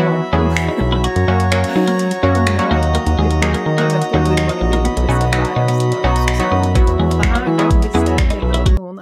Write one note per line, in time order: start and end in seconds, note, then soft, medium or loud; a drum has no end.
0.00 0.21 E3 medium
0.00 0.24 F#3 loud
0.00 8.77 F#3 medium
0.00 0.24 B3 medium
0.00 0.24 E4 medium
0.00 0.24 F#4 loud
0.00 1.02 E5 medium
0.00 1.02 B5 medium
0.33 0.69 E2 medium
0.33 1.04 F#3 medium
0.33 1.04 B3 medium
0.33 0.40 C#4 medium
0.33 1.04 E4 medium
0.33 1.04 G#4 loud
0.57 finger snap loud
0.69 0.76 D#4 medium
0.80 1.08 B1 medium
0.80 muted clean electric guitar stroke soft
0.92 1.00 E4 medium
1.04 1.11 F#4 medium
1.04 2.69 C#5 medium
1.04 2.69 A#5 medium
1.04 closed hi-hat medium
1.16 1.25 F#2 medium
1.16 muted clean electric guitar stroke soft
1.16 closed hi-hat medium
1.28 1.64 F#2 loud
1.28 1.46 F#3 medium
1.28 1.46 A#3 medium
1.28 1.46 C#4 medium
1.28 1.35 C#4 medium
1.28 1.46 F#4 loud
1.40 closed hi-hat medium
1.51 2.06 F#3 medium
1.51 2.06 A#3 medium
1.51 2.06 C#4 medium
1.51 2.06 F#4 medium
1.51 finger snap loud
1.51 muted clean electric guitar stroke soft
1.51 closed hi-hat medium
1.64 closed hi-hat medium
1.76 2.12 F#3 medium
1.76 1.83 D#4 medium
1.88 1.95 A#3 medium
1.88 closed hi-hat medium
1.99 closed hi-hat medium
2.11 closed hi-hat medium
2.23 2.60 F#2 loud
2.23 2.50 F#3 loud
2.23 2.50 A#3 medium
2.23 2.50 C#4 medium
2.23 2.30 C#4 medium
2.23 2.50 F#4 loud
2.35 closed hi-hat medium
2.47 finger snap loud
2.47 closed hi-hat medium
2.59 2.69 F#3 loud
2.59 2.70 A#3 loud
2.59 2.71 C#4 loud
2.59 2.70 F#4 loud
2.59 closed hi-hat medium
2.71 2.98 D#2 medium
2.71 3.28 F#3 medium
2.71 3.28 A#3 medium
2.71 2.78 A#3 medium
2.71 3.28 D#4 medium
2.71 3.28 F#4 loud
2.71 6.72 D#5 medium
2.71 4.83 A#5 medium
2.83 closed hi-hat soft
2.95 3.02 A#3 medium
2.95 closed hi-hat medium
3.06 3.16 D#2 medium
3.06 closed hi-hat medium
3.18 3.55 D#2 loud
3.18 3.26 G#3 medium
3.31 muted clean electric guitar stroke soft
3.31 closed hi-hat medium
3.42 3.69 F#3 loud
3.42 3.69 A#3 medium
3.42 3.69 D#4 medium
3.42 3.69 G#4 loud
3.42 finger snap loud
3.42 closed hi-hat medium
3.54 3.61 A#3 medium
3.54 closed hi-hat medium
3.66 4.02 D#3 medium
3.66 muted clean electric guitar stroke soft
3.78 4.05 F#3 loud
3.78 4.05 A#3 medium
3.78 3.85 A#3 medium
3.78 4.05 D#4 medium
3.78 4.05 F#4 loud
3.78 closed hi-hat medium
3.90 closed hi-hat medium
4.02 closed hi-hat medium
4.13 4.50 D#2 loud
4.13 4.85 F#3 medium
4.13 4.85 A#3 medium
4.13 4.21 C#4 medium
4.13 4.85 D#4 medium
4.13 4.85 F#4 medium
4.26 closed hi-hat medium
4.37 finger snap loud
4.37 closed hi-hat medium
4.49 4.57 D#4 medium
4.49 closed hi-hat medium
4.61 4.88 A#1 medium
4.61 muted clean electric guitar stroke soft
4.73 4.80 A#3 medium
4.73 closed hi-hat soft
4.85 4.92 B3 medium
4.85 8.62 B5 medium
4.85 closed hi-hat medium
4.97 5.06 B1 medium
4.97 muted clean electric guitar stroke soft
4.97 closed hi-hat medium
5.09 5.45 B1 loud
5.09 5.27 F#3 medium
5.09 5.27 B3 medium
5.09 5.16 C#4 medium
5.09 5.27 D#4 medium
5.09 5.27 F#4 medium
5.21 closed hi-hat medium
5.32 5.87 F#3 medium
5.32 5.87 B3 medium
5.32 5.87 D#4 medium
5.32 5.87 F#4 loud
5.32 finger snap loud
5.32 muted clean electric guitar stroke soft
5.32 closed hi-hat medium
5.45 closed hi-hat medium
5.56 5.93 B2 medium
5.56 5.64 D#4 medium
5.68 5.76 B3 medium
5.68 closed hi-hat medium
5.80 closed hi-hat medium
5.92 closed hi-hat medium
6.04 6.40 B1 loud
6.04 6.31 F#3 loud
6.04 6.31 B3 medium
6.04 6.11 C#4 medium
6.04 6.31 D#4 medium
6.04 6.31 F#4 loud
6.16 closed hi-hat medium
6.28 finger snap loud
6.28 closed hi-hat medium
6.39 6.67 F#3 loud
6.39 6.67 B3 loud
6.39 6.67 D#4 loud
6.39 6.67 F#4 loud
6.39 closed hi-hat medium
6.52 6.79 F#2 medium
6.52 6.59 B3 medium
6.63 closed hi-hat medium
6.75 7.11 F#3 loud
6.75 7.12 B3 medium
6.75 6.83 B3 medium
6.75 7.12 E4 medium
6.75 7.12 F#4 loud
6.75 8.64 E5 medium
6.75 kick loud
6.75 closed hi-hat medium
6.87 6.96 E2 medium
6.87 closed hi-hat medium
6.99 7.36 E2 loud
6.99 7.07 G#3 medium
7.11 muted clean electric guitar stroke soft
7.11 closed hi-hat medium
7.23 7.50 F#3 loud
7.23 7.50 B3 medium
7.23 7.50 E4 medium
7.23 7.50 F#4 loud
7.23 finger snap loud
7.23 kick loud
7.23 closed hi-hat medium
7.35 7.42 A#3 medium
7.35 closed hi-hat medium
7.47 7.83 E3 medium
7.47 muted clean electric guitar stroke soft
7.58 7.86 F#3 loud
7.58 7.86 B3 medium
7.58 7.66 B3 medium
7.58 7.86 E4 medium
7.58 7.86 G#4 loud
7.58 closed hi-hat medium
7.71 kick loud
7.71 closed hi-hat medium
7.82 closed hi-hat medium
7.94 8.31 E2 loud
7.94 8.66 F#3 medium
7.94 8.66 B3 medium
7.94 8.02 C#4 medium
7.94 8.66 E4 medium
7.94 8.66 G#4 loud
8.06 closed hi-hat medium
8.18 finger snap loud
8.18 kick loud
8.18 closed hi-hat medium
8.30 8.38 D#4 medium
8.30 closed hi-hat medium
8.42 8.69 B1 medium
8.42 muted clean electric guitar stroke soft
8.54 8.61 E4 medium
8.54 closed hi-hat soft
8.66 8.73 F#4 medium
8.66 8.77 C#5 medium
8.66 8.77 A#5 medium
8.66 kick loud
8.66 closed hi-hat medium